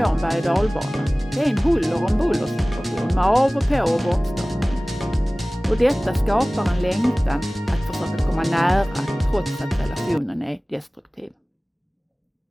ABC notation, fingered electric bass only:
X:1
M:4/4
L:1/16
Q:1/4=118
K:Dbmix
V:1 name="Fingered electric bass" clef=bass
D,, z D, D, D,, z D, D, D,, z D, D, D,, z B,, B,, | B,,, z B,, B,, B,,, z B,, B,, B,,, z B,, B,, B,,, z B,, B,, | E,, z B,,, B,,, E,, z B,,, B,,, E,, z B,,, B,,, E,, z B,,, B,,, | A,,, z A,, A,, A,,, z A,, A,, A,,, z A,, A,, A,,, z A,, A,, |
D,, z D, D, D,, z D, D, D,, z D, D, D,, z B,, B,, |]